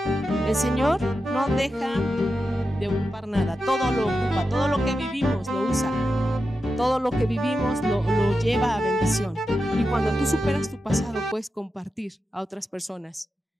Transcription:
<<
  \new Staff \with { instrumentName = "Bandoneon" } { \time 4/4 \key g \minor \tempo 4 = 127 << { g''16. fis''32 ees''8 d''8 c''8 bes'8 d''8 c''8 bes'8~ | bes'4. r2 g''8~ | g''8 fis''8 e''8 d''8 c''8 e''8 d''8 c''8~ | c''4. r2 d''8~ |
d''8 fis''8 a''8 bes''8 a''8 a''8. g''8 a''16 | bes''16 g''8 fis''16 g''4. r4 g''8 | } \\ { g'8 ees'8 d'8 c'8 bes8 d'8 c'8 bes8~ | bes4. r2 g'8~ | g'8 fis'8 e'8 d'8 c'8 e'8 d'8 c'8~ | c'4. r2 d'8~ |
d'8 fis'8 a'8 bes'8 a'8 a'8. g'8 a'16 | bes'16 g'8 fis'16 g'4. r4 g'8 | } >> }
  \new Staff \with { instrumentName = "Violin" } { \time 4/4 \key g \minor g'16. fis'32 ees'8 d'8 c'8 bes8 d'8 c'8 bes8~ | bes4. r2 g'8~ | g'8 fis'8 e'8 d'8 c'8 e'8 d'8 c'8~ | c'4. r2 d'8~ |
d'8 fis'8 a'8 bes'8 a'8 a'8. g'8 a'16 | bes'16 g'8 fis'16 g'4. r4 g'8 | }
  \new Staff \with { instrumentName = "String section" } { \time 4/4 \key g \minor <bes d' g'>8 <bes d' g'>4. <bes d' g'>8 r8 <bes d' g'>8 r8 | <bes ees' g'>8 <bes ees' g'>4. <bes ees' g'>8 r8 <bes ees' g'>8 r8 | <c' e' g'>8 <c' e' g'>4. <c' e' g'>8 r8 <c' e' g'>8 r8 | <a d' fis'>8 <a d' fis'>4. <a d' fis'>8 r8 <a d' fis'>8 r8 |
<a d' fis'>8 <a d' fis'>4. <a d' fis'>8 r8 <a d' fis'>8 r8 | <bes d' g'>8 <bes d' g'>4. <bes d' g'>8 r8 <bes d' g'>8 r8 | }
  \new Staff \with { instrumentName = "Nylon-string guitar" } { \time 4/4 \key g \minor <d g bes d' g'>8 <d g bes d' g'>8 r4 <d g bes d' g'>8 r8 <d g bes d' g'>8 r8 | <ees g bes ees' g'>8 <ees g bes ees' g'>8 r4 <ees g bes ees' g'>8 r8 <ees g bes ees' g'>8 r8 | <c e g c' e'>8 <c e g c' e'>8 r4 <c e g c' e'>8 r8 <c e g c' e'>8 r8 | <d a d' fis'>8 <d a d' fis'>8 r4 <d a d' fis'>8 r8 <d a d' fis'>8 r8 |
<d a d' fis'>8 <d a d' fis'>8 r4 <d a d' fis'>8 r8 <d a d' fis'>8 r8 | <d g bes d' g'>8 <d g bes d' g'>8 r4 <d g bes d' g'>8 r8 <d g bes d' g'>8 r8 | }
  \new Staff \with { instrumentName = "Double bass" } { \clef bass \time 4/4 \key g \minor g,,8 d,4. g,,8 r8 d,8 r8 | g,,8 g,,4. g,,8 r8 g,,8 r8 | c,8 g,,4. c,8 r8 g,,8 r8 | d,8 a,,4. d,8 r8 a,,8 r8 |
d,8 a,,4. d,8 r8 a,,8 r8 | g,,8 d,4. g,,8 r8 d,8 r8 | }
>>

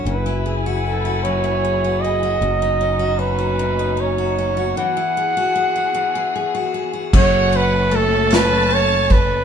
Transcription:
<<
  \new Staff \with { instrumentName = "Violin section" } { \time 6/8 \key fis \minor \tempo 4. = 51 r2. | r2. | r2. | fis''4 a''2 | }
  \new Staff \with { instrumentName = "Flugelhorn" } { \time 6/8 \key fis \minor b'8 r8 a'8 cis''4 dis''8~ | dis''4 b'4 cis''4 | fis''2~ fis''8 r8 | cis''8 b'8 a'8 b'8 cis''8 b'8 | }
  \new Staff \with { instrumentName = "Steel-string acoustic guitar" } { \time 6/8 \key fis \minor fis,16 e'16 gis'16 fis'8 fis'16 fis,16 e'16 gis'16 fis'16 gis'16 fis'16 | fis,16 dis'16 cis'16 fis'16 cis'16 fis'16 fis,16 dis'16 cis'16 fis'16 cis'16 fis'16 | e16 e'16 gis'16 fis'16 gis'16 fis'16 e16 e'16 gis'16 fis'16 gis'16 fis'16 | fis,8 cis'8 a8 cis'4 cis'8 | }
  \new Staff \with { instrumentName = "String section" } { \time 6/8 \key fis \minor << { <fis b' gis''>2. | <cis' dis'>2. | <e fis' gis'>2. | <fis fis' a'>2. | } \\ { e'2. | b2.~ | b2. | cis'2. | } >> }
  \new Staff \with { instrumentName = "Fingered electric bass" } { \clef bass \time 6/8 \key fis \minor fis,,2. | fis,,2. | r2. | fis,,2. | }
  \new DrumStaff \with { instrumentName = "Drums" } \drummode { \time 6/8 r4. r4. | r4. r4. | r4. r4. | <cymc bd>8 cymr8 cymr8 <cymr sn>8 cymr8 <bd cymr>8 | }
>>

